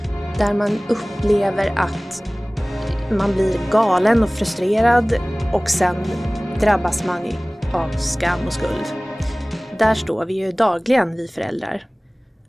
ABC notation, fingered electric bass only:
X:1
M:4/4
L:1/16
Q:"Swing 16ths" 1/4=95
K:Bbm
V:1 name="Fingered electric bass" clef=bass
E,,2 z4 z D,, z2 E,,2 z2 =A,,,2 | B,,,6- B,,, z3 D,,2 z2 E,,2- | E,,6- E,, z3 D,,2 z2 E,, z | B,,,6- B,,, z3 D,,2 z2 E,,2 |]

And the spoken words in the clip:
Där man upplever att man blir galen och frustrerad och sen drabbas man av skam och skuld. Där står vi ju dagligen, vi föräldrar.